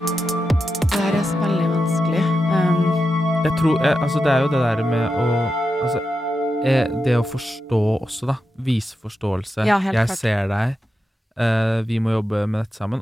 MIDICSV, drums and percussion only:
0, 0, Header, 1, 2, 480
1, 0, Start_track
1, 0, Key_signature, -1, "minor"
1, 0, Tempo, 500000
1, 10655, End_track
2, 0, Start_track
2, 0, Title_t, "Drums"
2, 72, Note_on_c, 9, 42, 82
2, 168, Note_off_c, 9, 42, 0
2, 174, Note_on_c, 9, 42, 87
2, 270, Note_off_c, 9, 42, 0
2, 276, Note_on_c, 9, 42, 80
2, 372, Note_off_c, 9, 42, 0
2, 480, Note_on_c, 9, 36, 92
2, 576, Note_off_c, 9, 36, 0
2, 582, Note_on_c, 9, 42, 45
2, 651, Note_off_c, 9, 42, 0
2, 651, Note_on_c, 9, 42, 51
2, 718, Note_off_c, 9, 42, 0
2, 718, Note_on_c, 9, 42, 60
2, 786, Note_off_c, 9, 42, 0
2, 786, Note_on_c, 9, 36, 87
2, 786, Note_on_c, 9, 42, 62
2, 854, Note_off_c, 9, 42, 0
2, 854, Note_on_c, 9, 42, 69
2, 882, Note_off_c, 9, 36, 0
2, 888, Note_on_c, 9, 39, 119
2, 922, Note_off_c, 9, 42, 0
2, 922, Note_on_c, 9, 42, 79
2, 984, Note_off_c, 9, 39, 0
2, 1018, Note_off_c, 9, 42, 0
2, 10655, End_track
0, 0, End_of_file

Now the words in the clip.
Det der er veldig vanskelig. Um, Jeg tror, jeg, altså det er jo det der med å Altså, eh, det å forstå også, da. Vise forståelse. Ja, jeg klart. ser deg. Uh, vi må jobbe med dette sammen.